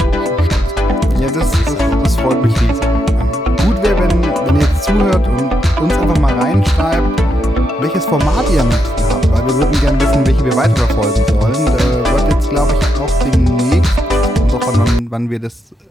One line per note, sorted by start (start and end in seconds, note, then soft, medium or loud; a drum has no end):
0.00 0.16 E1 loud
0.00 0.10 E3 medium
0.00 0.07 E4 medium
0.00 1.76 G4 medium
0.00 0.06 B4 loud
0.00 1.76 D5 medium
0.00 5.86 E5 medium
0.00 1.76 B5 medium
0.00 kick loud
0.00 closed hi-hat medium
0.13 0.23 G3 medium
0.13 0.43 D4 medium
0.13 0.43 E4 medium
0.13 0.43 G4 medium
0.13 0.44 B4 loud
0.26 0.35 B3 medium
0.26 muted clean electric guitar stroke soft
0.26 closed hi-hat medium
0.38 0.46 E2 loud
0.38 0.46 D4 medium
0.38 0.48 D4 medium
0.51 0.67 E1 loud
0.51 0.59 D4 medium
0.51 kick loud
0.51 clap loud
0.51 closed hi-hat medium
0.77 0.93 G1 loud
0.77 1.26 D4 medium
0.77 1.26 E4 medium
0.77 1.26 G4 medium
0.77 1.26 B4 loud
0.77 muted clean electric guitar stroke soft
0.77 closed hi-hat soft
0.90 1.00 G3 medium
0.90 0.97 B3 medium
1.02 1.12 E3 medium
1.02 1.10 A3 medium
1.02 kick loud
1.02 closed hi-hat medium
1.15 1.23 E1 loud
1.15 1.25 G3 medium
1.28 1.38 B3 medium
1.28 muted clean electric guitar stroke soft
1.28 closed hi-hat soft
1.41 1.49 E1 medium
1.41 1.48 B3 medium
1.41 1.51 D4 medium
1.54 1.62 E2 loud
1.54 1.64 E4 medium
1.54 kick medium
1.54 clap loud
1.54 closed hi-hat medium
1.67 1.74 D4 medium
1.67 1.77 D4 medium
1.79 1.87 A1 loud
1.79 2.10 C#4 medium
1.79 1.89 C#4 medium
1.79 2.10 E4 medium
1.79 3.83 A4 medium
1.79 2.10 A4 medium
1.79 3.83 C#5 medium
1.79 2.10 C#5 loud
1.79 3.83 C#6 medium
1.79 muted clean electric guitar stroke soft
1.79 closed hi-hat soft
1.92 2.00 G#1 medium
1.92 2.02 A3 medium
1.92 2.00 C#4 medium
2.05 2.21 A1 loud
2.05 2.15 E3 loud
2.05 2.13 A3 medium
2.05 kick loud
2.05 closed hi-hat medium
2.18 2.28 A3 medium
2.18 2.48 C#4 medium
2.18 2.49 E4 medium
2.18 2.49 A4 medium
2.18 2.49 C#5 loud
2.18 muted clean electric guitar stroke soft
2.31 2.38 B3 medium
2.31 2.41 C#4 medium
2.31 closed hi-hat medium
2.44 2.52 A2 loud
2.44 2.53 E4 medium
2.56 2.72 A1 loud
2.56 muted clean electric guitar stroke soft
2.56 kick loud
2.56 clap loud
2.56 closed hi-hat medium
2.69 2.77 C#4 medium
2.82 2.98 A1 medium
2.82 3.31 C#4 medium
2.82 2.90 C#4 medium
2.82 3.31 E4 medium
2.82 3.31 A4 medium
2.82 3.31 C#5 medium
2.82 closed hi-hat soft
2.95 3.05 A3 medium
3.08 3.18 E3 medium
3.08 3.15 A3 medium
3.08 kick loud
3.08 closed hi-hat medium
3.21 3.29 B1 medium
3.21 3.30 A3 medium
3.21 muted clean electric guitar stroke soft
3.33 3.43 C#4 medium
3.33 closed hi-hat soft
3.46 3.54 A1 medium
3.46 3.54 B3 medium
3.46 3.56 E4 medium
3.59 3.75 A1 medium
3.59 3.66 C#4 medium
3.59 3.69 E5 loud
3.59 kick loud
3.59 clap loud
3.59 closed hi-hat medium
3.72 3.82 E4 medium
3.84 4.16 E1 loud
3.84 3.94 B3 medium
3.84 4.15 D4 loud
3.84 4.15 E4 medium
3.84 4.16 G4 medium
3.84 7.15 B4 medium
3.84 4.16 B4 loud
3.84 5.88 G5 medium
3.84 5.88 D6 medium
3.84 muted clean electric guitar stroke soft
3.84 closed hi-hat soft
3.97 4.07 G3 medium
3.97 4.05 D4 medium
4.10 4.20 E3 medium
4.10 4.18 E4 medium
4.10 kick loud
4.10 closed hi-hat medium
4.23 4.33 G3 medium
4.23 4.54 D4 medium
4.23 4.54 E4 medium
4.23 4.54 G4 medium
4.23 4.54 B4 loud
4.36 4.46 B3 medium
4.36 muted clean electric guitar stroke soft
4.36 closed hi-hat medium
4.49 4.57 E2 medium
4.49 4.59 D4 medium
4.49 4.56 D4 medium
4.61 4.77 D2 loud
4.61 4.69 D4 medium
4.61 kick loud
4.61 clap loud
4.61 closed hi-hat medium
4.87 5.03 E1 medium
4.87 5.36 D4 medium
4.87 5.36 E4 medium
4.87 5.36 G4 medium
4.87 5.36 B4 loud
4.87 muted clean electric guitar stroke soft
4.87 closed hi-hat soft
5.00 5.10 G3 medium
5.00 5.08 B3 medium
5.13 5.23 E3 medium
5.13 5.20 A3 medium
5.13 kick loud
5.13 closed hi-hat medium
5.26 5.34 G1 medium
5.26 5.35 G3 medium
5.38 5.48 B3 medium
5.38 muted clean electric guitar stroke soft
5.38 closed hi-hat soft
5.51 5.59 E1 medium
5.51 5.59 B3 medium
5.51 5.61 D4 medium
5.64 5.72 E2 loud
5.64 5.74 E4 medium
5.64 kick loud
5.64 clap loud
5.64 closed hi-hat medium
5.77 5.87 D4 medium
5.77 5.84 E4 medium
5.90 5.98 G1 loud
5.90 6.20 B3 medium
5.90 6.00 B3 medium
5.90 6.21 D4 medium
5.90 6.21 G4 medium
5.90 6.21 B4 loud
5.90 7.17 D5 medium
5.90 7.17 G5 medium
5.90 7.17 D6 medium
5.90 muted clean electric guitar stroke soft
5.90 closed hi-hat soft
6.03 6.11 F#1 medium
6.03 6.12 G3 medium
6.03 6.10 D4 medium
6.15 6.31 G1 loud
6.15 6.25 D3 loud
6.15 6.23 A3 medium
6.15 kick loud
6.15 closed hi-hat medium
6.28 6.38 G3 medium
6.28 6.59 B3 medium
6.28 6.59 D4 medium
6.28 6.59 G4 medium
6.28 6.59 B4 loud
6.28 muted clean electric guitar stroke soft
6.41 6.51 B3 medium
6.41 6.49 B3 medium
6.41 closed hi-hat medium
6.54 6.62 G2 medium
6.54 6.64 D4 medium
6.67 6.83 D2 loud
6.67 muted clean electric guitar stroke soft
6.67 kick loud
6.67 clap loud
6.67 closed hi-hat medium
6.80 6.87 D4 medium
6.92 7.08 G1 loud
6.92 7.18 B3 medium
6.92 7.18 D4 medium
6.92 7.00 D4 medium
6.92 7.18 G4 medium
6.92 7.18 B4 medium
6.92 closed hi-hat soft
7.05 7.15 G3 medium
7.18 7.26 A1 loud
7.18 7.28 E3 medium
7.18 8.00 A3 medium
7.18 7.26 A3 medium
7.18 8.00 C#4 medium
7.18 8.00 E4 medium
7.18 8.20 A4 medium
7.18 8.00 A4 loud
7.18 8.20 C#5 medium
7.18 8.19 E5 medium
7.18 8.20 C#6 medium
7.18 kick loud
7.18 closed hi-hat medium
7.31 7.39 B1 medium
7.31 7.41 A3 medium
7.31 muted clean electric guitar stroke soft
7.44 7.52 A1 medium
7.44 7.53 C#4 medium
7.44 closed hi-hat soft
7.57 7.64 A1 medium
7.57 7.64 B3 medium
7.57 7.66 E4 medium
7.69 7.79 E5 medium
7.82 7.92 E4 medium
7.95 8.05 C#4 medium
8.08 8.18 A3 medium
8.20 8.36 E1 loud
8.20 8.30 G3 medium
8.20 8.69 D4 medium
8.20 8.69 E4 medium
8.20 8.28 E4 medium
8.20 9.98 G4 medium
8.20 8.70 G4 medium
8.20 8.70 B4 medium
8.20 9.98 D5 medium
8.20 8.70 D5 loud
8.20 9.98 E5 medium
8.20 9.98 B5 medium
8.20 kick loud
8.20 closed hi-hat medium
8.20 crash loud
8.20 impact medium
8.20 shaker medium
8.34 shaker medium
8.46 8.70 E1 loud
8.46 8.56 D4 medium
8.46 muted clean electric guitar stroke soft
8.46 open hi-hat medium
8.46 shaker medium
8.59 8.67 D4 medium
8.59 8.69 E4 medium
8.59 shaker medium
8.72 8.79 D4 medium
8.72 kick loud
8.72 clap loud
8.72 closed hi-hat medium
8.72 tambourine medium
8.72 shaker medium
8.85 8.94 E4 medium
8.85 shaker medium
8.98 9.13 E1 medium
8.98 muted clean electric guitar stroke soft
8.98 open hi-hat medium
8.98 shaker soft
9.10 9.18 B3 medium
9.10 shaker medium
9.23 9.39 E2 loud
9.23 9.31 A3 medium
9.23 kick loud
9.23 closed hi-hat medium
9.23 shaker medium
9.36 9.46 B3 medium
9.36 shaker medium
9.49 9.59 D4 medium
9.49 muted clean electric guitar stroke soft
9.49 open hi-hat medium
9.49 shaker soft
9.62 9.70 E1 medium
9.62 9.69 B3 medium
9.62 9.71 E4 medium
9.62 shaker medium
9.74 10.02 E1 loud
9.74 kick loud
9.74 clap loud
9.74 closed hi-hat medium
9.74 tambourine medium
9.74 shaker medium
9.87 9.95 D4 medium
9.87 shaker medium
10.00 10.16 A1 loud
10.00 10.82 C#4 medium
10.00 10.10 C#4 medium
10.00 10.82 E4 medium
10.00 10.82 A4 medium
10.00 12.03 A4 medium
10.00 12.03 C#5 medium
10.00 10.82 C#5 medium
10.00 14.06 E5 medium
10.00 10.82 E5 loud
10.00 12.03 C#6 medium
10.00 muted clean electric guitar stroke soft
10.00 open hi-hat medium
10.00 shaker soft
10.13 10.23 A3 medium
10.13 10.20 C#4 medium
10.13 shaker medium
10.26 10.42 A1 loud
10.26 10.35 E3 loud
10.26 10.33 A3 medium
10.26 kick loud
10.26 closed hi-hat medium
10.26 shaker medium
10.38 muted clean electric guitar stroke soft
10.38 shaker medium
10.51 10.59 B3 medium
10.51 10.61 C#4 medium
10.51 open hi-hat medium
10.51 shaker medium
10.64 10.72 A2 loud
10.64 10.74 E4 medium
10.64 shaker medium
10.77 muted clean electric guitar stroke soft
10.77 kick loud
10.77 clap loud
10.77 closed hi-hat medium
10.77 tambourine medium
10.77 shaker medium
10.90 10.98 A1 loud
10.90 10.97 C#4 medium
10.90 11.00 E4 medium
10.90 shaker medium
11.03 11.10 C#4 medium
11.03 open hi-hat medium
11.03 shaker soft
11.15 11.23 A1 medium
11.15 shaker medium
11.28 11.33 A2 soft
11.28 11.36 A3 medium
11.28 kick loud
11.28 closed hi-hat medium
11.28 shaker medium
11.41 11.49 A2 loud
11.41 11.51 A3 medium
11.41 muted clean electric guitar stroke soft
11.41 shaker medium
11.54 11.64 C#4 medium
11.54 open hi-hat medium
11.54 shaker soft
11.67 11.75 A1 medium
11.67 11.74 B3 medium
11.67 11.77 E4 medium
11.67 shaker medium
11.79 11.95 A1 loud
11.79 11.87 C#4 medium
11.79 kick loud
11.79 clap loud
11.79 closed hi-hat medium
11.79 tambourine medium
11.79 shaker medium
11.92 shaker medium
12.05 12.37 E1 loud
12.05 12.15 B3 medium
12.05 12.87 D4 loud
12.05 12.87 E4 medium
12.05 12.87 G4 medium
12.05 14.99 G4 medium
12.05 12.87 B4 medium
12.05 14.99 D5 medium
12.05 12.87 D5 loud
12.05 14.99 B5 medium
12.05 muted clean electric guitar stroke soft
12.05 open hi-hat medium
12.05 shaker soft
12.18 12.28 G3 medium
12.18 12.25 D4 medium
12.18 shaker medium
12.31 12.41 E3 loud
12.31 12.38 E4 medium
12.31 kick loud
12.31 closed hi-hat medium
12.31 shaker medium
12.44 shaker medium
12.56 12.80 E1 loud
12.56 12.66 B3 medium
12.56 muted clean electric guitar stroke soft
12.56 open hi-hat medium
12.56 shaker medium
12.69 12.79 D4 medium
12.69 12.77 D4 medium
12.69 shaker medium
12.82 12.90 D4 medium
12.82 kick loud
12.82 clap loud
12.82 closed hi-hat medium
12.82 tambourine medium
12.82 shaker medium
12.95 13.05 D4 medium
12.95 shaker medium
13.08 13.24 E1 loud
13.08 muted clean electric guitar stroke soft
13.08 open hi-hat medium
13.08 shaker medium
13.21 13.28 B3 medium
13.21 shaker medium
13.33 13.49 E2 loud
13.33 13.41 A3 medium
13.33 kick loud
13.33 closed hi-hat medium
13.33 shaker medium
13.46 13.56 G3 medium
13.46 shaker medium
13.59 13.69 B3 medium
13.59 muted clean electric guitar stroke soft
13.59 open hi-hat medium
13.59 shaker soft
13.72 13.86 E2 medium
13.72 13.79 B3 medium
13.72 13.82 D4 medium
13.72 shaker medium
13.85 14.00 E1 loud
13.85 kick loud
13.85 clap loud
13.85 closed hi-hat medium
13.85 tambourine medium
13.85 shaker medium
13.98 14.05 D4 medium
13.98 shaker medium
14.10 14.26 G1 loud
14.10 14.92 B3 loud
14.10 14.20 B3 medium
14.10 14.92 D4 medium
14.10 14.92 G4 medium
14.10 14.99 B4 medium
14.10 14.92 B4 medium
14.10 14.93 D5 loud
14.10 muted clean electric guitar stroke soft
14.10 open hi-hat medium
14.10 shaker soft
14.23 14.33 G3 medium
14.23 14.31 B3 medium
14.23 shaker medium
14.36 14.52 G1 loud
14.36 14.46 D3 loud
14.36 14.43 A3 medium
14.36 kick loud
14.36 closed hi-hat medium
14.36 shaker medium
14.49 muted clean electric guitar stroke soft
14.49 shaker medium
14.62 14.71 B3 medium
14.62 14.69 B3 medium
14.62 open hi-hat medium
14.62 shaker medium
14.74 14.82 G2 loud
14.74 14.84 D4 medium
14.74 shaker medium
14.87 muted clean electric guitar stroke soft
14.87 kick loud
14.87 clap loud
14.87 closed hi-hat medium
14.87 tambourine medium
14.87 shaker medium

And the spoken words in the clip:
schon stolz macht. Ja, das, ganz ehrlich das, das freut mich riesig. Ähm, gut wäre, wenn, wenn ihr jetzt zuhört und uns einfach mal reinschreibt, welches Format ihr am liebsten habt, weil wir würden gerne wissen, welche wir weiterverfolgen sollen. Da wird jetzt, glaube ich, auch demnächst, es kommt drauf an, wann, wann wir das